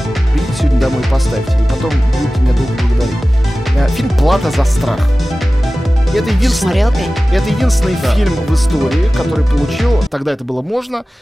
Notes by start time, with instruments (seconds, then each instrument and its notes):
Already playing: analog synth pad C3 E3 A3 E4, grand piano G4 G5
0.05 fm bass A1, supersaw synth A4, digital synth lead A4, synth pluck E5, closed hi-hat
0.16 synth pluck E3, supersaw synth A4, digital synth lead A4, kick, clap, closed hi-hat
0.27 synth pluck E4, supersaw synth A4 F#5, digital synth lead F#5, closed hi-hat
0.38 fm bass E2, synth pluck C4, supersaw synth A4, digital synth lead A4, open hi-hat
0.49 fm bass A1, synth pluck E3, supersaw synth A4, digital synth lead A4, mid tom
0.60 synth pluck E3, grand piano E4 E5, supersaw synth C5 E5, digital synth lead E5, kick, closed hi-hat
0.71 supersaw synth A4, digital synth lead A4, synth pluck E5, closed hi-hat
0.82 fm bass A1, synth pluck E3, supersaw synth A4, digital synth lead A4, clap, open hi-hat, mid tom
0.92 fm bass A1, synth pluck E4, supersaw synth A4 F#5, digital synth lead F#5, open hi-hat
1.03 synth pluck C4, supersaw synth A4, digital synth lead A4, kick, clap, closed hi-hat
1.14 synth pluck E3, supersaw synth C5 E5, digital synth lead E5, closed hi-hat
1.25 fm bass A1, synth pluck E3, supersaw synth A4, digital synth lead A4, open hi-hat, mid tom
1.36 fm bass A1, supersaw synth A4, digital synth lead A4, synth pluck E5, closed hi-hat
1.47 synth pluck E3, analog synth pad B3, grand piano E4 E5, supersaw synth C5 A5, digital synth lead A5, kick, closed hi-hat
1.58 synth pluck E4, digital synth lead A4, supersaw synth A4, closed hi-hat
1.69 fm bass A1, synth pluck C4, digital synth lead A4, supersaw synth A4, open hi-hat
1.80 fm bass A1, synth pluck E3, supersaw synth C5 A5, digital synth lead A5, closed hi-hat
1.91 synth pluck E3, supersaw synth A4, digital synth lead A4, kick, clap, closed hi-hat
2.02 supersaw synth A4, digital synth lead A4, synth pluck E5, closed hi-hat
2.13 fm bass E2, synth pluck E3, grand piano F#4 F#5, supersaw synth C5 A5, digital synth lead A5, open hi-hat
2.24 fm bass A1, synth pluck E4, supersaw synth A4, digital synth lead A4, closed hi-hat, mid tom
2.35 synth pluck C4, supersaw synth A4, digital synth lead A4, kick, closed hi-hat
2.46 synth pluck E3, supersaw synth C5 A5, digital synth lead A5, closed hi-hat
2.57 fm bass A1, synth pluck E3, supersaw synth A4, digital synth lead A4, open hi-hat, mid tom
2.68 fm bass A1, digital synth lead A4, supersaw synth A4, synth pluck E5, closed hi-hat
2.79 synth pluck E3, supersaw synth G5 B5, digital synth lead B5, kick, clap, closed hi-hat
2.90 synth pluck E4, digital synth lead A4, supersaw synth A4, closed hi-hat
3.00 fm bass A1, synth pluck C4, digital synth lead A4, supersaw synth A4, open hi-hat
3.12 fm bass A1, synth pluck E3, supersaw synth A5 C6, digital synth lead C6, closed hi-hat
3.22 synth pluck E3, digital synth lead A4, supersaw synth A4, kick, closed hi-hat
3.33 digital synth lead A4, supersaw synth A4, synth pluck E5, closed hi-hat
3.44 fm bass A1, synth pluck E3, grand piano G4 G5, supersaw synth G5 B5, digital synth lead B5, open hi-hat
3.55 fm bass A1, synth pluck E4, digital synth lead A4, supersaw synth A4, closed hi-hat
3.66 synth pluck C4, supersaw synth A4, kick, clap, closed hi-hat
3.77 synth pluck E3, supersaw synth C5 A5, digital synth lead A5, closed hi-hat
3.88 fm bass E2, synth pluck E3, supersaw synth A4, digital synth lead A4, open hi-hat
3.99 fm bass A1, digital synth lead A4, supersaw synth A4, synth pluck E5, closed hi-hat, mid tom
4.10 synth pluck E3, grand piano F#4 F#5, supersaw synth E5 G5, digital synth lead G5, kick, closed hi-hat
4.21 synth pluck E4, digital synth lead A4, supersaw synth A4, closed hi-hat
4.32 fm bass A2, synth pluck C4, supersaw synth A4, digital synth lead A4, clap, open hi-hat, mid tom
4.43 fm bass A1, synth pluck E3, supersaw synth A4 F#5, digital synth lead F#5, open hi-hat
4.54 synth pluck E3, supersaw synth A4, digital synth lead A4, kick, clap, closed hi-hat
4.65 supersaw synth B4 D5, digital synth lead D5, synth pluck E5, closed hi-hat
4.76 fm bass A1, synth pluck E3, supersaw synth A4, digital synth lead A4, open hi-hat, mid tom
4.87 fm bass A1, synth pluck E4, digital synth lead A4, supersaw synth A4, closed hi-hat
4.97 analog synth pad D3 G3 E4, synth pluck D3, grand piano D4 D5, supersaw synth E5 G5, digital synth lead G5, kick, closed hi-hat
5.09 synth pluck G4, supersaw synth B4, digital synth lead B4, closed hi-hat
5.19 fm bass E2, synth pluck D3, digital synth lead B4, supersaw synth B4, open hi-hat
5.30 fm bass E2, synth pluck B3, supersaw synth E5 G5, digital synth lead G5, closed hi-hat
5.41 synth pluck G3, supersaw synth B4, digital synth lead B4, kick, clap, closed hi-hat
5.52 synth pluck D3, digital synth lead B4, supersaw synth B4, closed hi-hat
5.63 fm bass B1, synth pluck D3, grand piano E4 E5, supersaw synth E5 G5, digital synth lead G5, open hi-hat
5.74 fm bass E2, synth pluck G4, supersaw synth B4, digital synth lead B4, closed hi-hat, mid tom
5.85 synth pluck D3, digital synth lead B4, supersaw synth B4, kick, closed hi-hat
5.96 synth pluck B3, supersaw synth E5 G5, digital synth lead G5, closed hi-hat
6.07 fm bass E2, synth pluck G3, supersaw synth B4, digital synth lead B4, open hi-hat, mid tom
6.18 fm bass E2, synth pluck D3, digital synth lead B4, supersaw synth B4, closed hi-hat
6.29 synth pluck D3, supersaw synth F#5 A5, digital synth lead A5, kick, clap, closed hi-hat
6.40 synth pluck G4, digital synth lead B4, supersaw synth B4, closed hi-hat
6.51 fm bass E2, synth pluck D3, supersaw synth B4, digital synth lead B4, open hi-hat
6.62 fm bass E2, synth pluck B3, supersaw synth G5 B5, digital synth lead B5, closed hi-hat
6.73 synth pluck G3, supersaw synth B4, digital synth lead B4, kick, closed hi-hat
6.84 synth pluck D3, supersaw synth B4, digital synth lead B4, closed hi-hat
6.95 fm bass E2, synth pluck D3, grand piano G4 G5, supersaw synth F#5 A5, digital synth lead A5, open hi-hat
7.06 fm bass E2, synth pluck G4, supersaw synth B4, digital synth lead B4, closed hi-hat
7.17 synth pluck D3, supersaw synth B4, digital synth lead B4, kick, clap, closed hi-hat
7.27 synth pluck B3, supersaw synth E5 G5, digital synth lead G5, closed hi-hat
7.38 fm bass B1, synth pluck G3, supersaw synth B4, digital synth lead B4, open hi-hat
7.49 fm bass E2, synth pluck D3, supersaw synth B4, digital synth lead B4, closed hi-hat, mid tom
7.60 synth pluck D3, grand piano E4 E5, supersaw synth D5 F#5, digital synth lead F#5, kick, closed hi-hat
7.71 synth pluck G4, supersaw synth B4, digital synth lead B4, closed hi-hat
7.82 fm bass E2, synth pluck D3, supersaw synth B4, digital synth lead B4, clap, open hi-hat, mid tom
7.93 fm bass E2, synth pluck B3, supersaw synth E5 G5, digital synth lead G5, open hi-hat
8.04 synth pluck G3, digital synth lead B4, supersaw synth B4, kick, clap, closed hi-hat
8.15 synth pluck D3, supersaw synth D5 F#5, digital synth lead F#5, closed hi-hat
8.26 fm bass E2, synth pluck D3, supersaw synth B4, digital synth lead B4, open hi-hat, mid tom
8.37 fm bass E2, synth pluck G4, supersaw synth B4, digital synth lead B4, closed hi-hat
8.48 synth pluck D3, analog synth pad A3, grand piano B3 B4, supersaw synth B4 D5, digital synth lead D5, kick, closed hi-hat
8.59 synth pluck B3, digital synth lead E4, supersaw synth E4, closed hi-hat
8.70 fm bass E2, synth pluck G3, supersaw synth E4, digital synth lead E4, open hi-hat
8.81 fm bass E2, synth pluck D3, supersaw synth B4 D5, digital synth lead D5, closed hi-hat
8.92 synth pluck D3, digital synth lead E4, supersaw synth E4, kick, clap, closed hi-hat
9.03 digital synth lead E4, supersaw synth E4, synth pluck G4, closed hi-hat
9.14 fm bass B1, synth pluck D3, grand piano B3 B4, supersaw synth B4 D5, digital synth lead D5, open hi-hat
9.25 fm bass E2, synth pluck B3, digital synth lead E4, supersaw synth E4, closed hi-hat, mid tom
9.36 synth pluck G3, digital synth lead E4, supersaw synth E4, kick, closed hi-hat
9.46 synth pluck D3, supersaw synth B4 D5, digital synth lead D5, closed hi-hat
9.57 fm bass E2, synth pluck D3, digital synth lead E4, supersaw synth E4, open hi-hat, mid tom
9.68 fm bass E2, digital synth lead E4, supersaw synth E4, synth pluck G4, closed hi-hat
9.79 synth pluck D3, supersaw synth G4 E5, digital synth lead E5, kick, clap, closed hi-hat
9.90 synth pluck B3, supersaw synth E4, digital synth lead E4, closed hi-hat
10.01 fm bass E2, synth pluck G3, supersaw synth E4, digital synth lead E4, open hi-hat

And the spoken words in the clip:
придите сегодня домой и поставьте, и потом будете меня долго благодарить. Э, Фильм «Плата за страх». Это единственный, смотрел опять? это единственный Да. фильм в истории, который получил, тогда это было можно,